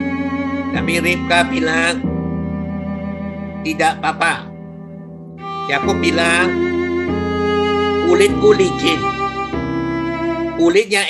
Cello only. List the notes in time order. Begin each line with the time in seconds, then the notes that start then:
Already playing: C#4
0.76 C4
2.03 G3
5.41 G4
5.84 F4
7.09 G#4
8.29 G4
9.54 E4